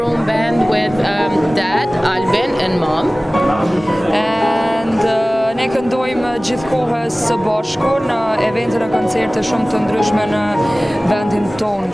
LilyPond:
\new Staff \with { instrumentName = "Upright piano" } { \time 3/4 \key ees \minor \tempo 4 = 109 << { r8 <ees' ees''>16 <f' f''>16 <ges' ges''>4 <bes' bes''>4 | <aes' aes''>8. <bes' bes''>16 <b' b''>2 | <des'' des'''>4 <ces'' ces'''>4 <aes' aes''>4 | <aes' aes''>4 <g' g''>4. r8 |
r4 <bes' bes''>4 <des'' des'''>4 | <b' b''>4 <fis' fis''>2 | <aes' aes''>4 <bes' bes''>4 <aes' aes''>4 | } \\ { ees8 bes8 aes8 bes8 ees'8 bes8 | b,8 fis'8 f'8 fis'8 dis'8 fis'8 | aes,8 ees'8 des'8 ees'8 ces'8 ees'8 | c8 c'8 bes8 c'8 ees'8 c'8 |
ees8 ges'8 f'8 ges'8 ees'8 ges'8 | b,8 dis'8 des'8 dis'8 b8 dis'8 | aes,8 ees'8 des'8 ees'8 ces'8 ees'8 | } >> }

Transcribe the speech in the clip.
own band with um, dad, Albin, and mom. And uh, ne këndojmë Përfundojmë gjithkohës së bashku në evente në koncerte shumë të ndryshme në vendin tonë,